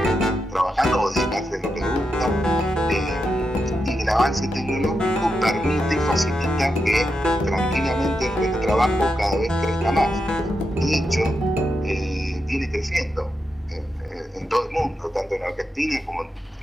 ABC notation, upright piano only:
X:1
M:4/4
L:1/8
Q:1/4=187
K:D
V:1 name="Upright piano"
[=CEF] [CEF] z3 [B,^DG] z [B,DG] | [E,Ee]2 [G,GB] [E,Ee]2 [G,GB] [G,GB] [F,Ff]- | [F,Ff] [A,AB]2 [A,AB] [F,Ff] [A,AB]2 [E,Ee] | [E,Ee]2 [G,G_B] [E,Ee]2 [G,GB] [G,GB] [E,Ee]- |
[E,Ee] [G,GA]2 [G,GA] [E,Ee] [G,GA]2 [E,Ee] | [E,Ee]2 [G,GB] [E,Ee]2 [G,GB] [G,GB] [F,Ff]- | [F,Ff] [A,AB]2 [A,AB] [F,Ff] [A,AB]2 [E,Ee] | [E,Ee]2 [G,G_B] [E,Ee]2 [G,GB] [G,GB] [E,Ee]- |
[E,Ee] [G,GA]2 [G,GA] [E,Ee] [G,GA]2 [F,Ff] | [D,A,B,DEF]8- | [D,A,B,DEF]8 |]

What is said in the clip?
trabajando o dedicarse a lo que le gusta. Eh, y el avance tecnológico permite y facilita que tranquilamente el teletrabajo cada vez crezca más. De hecho, eh, viene creciendo en, todo el mundo, tanto en Argentina como en,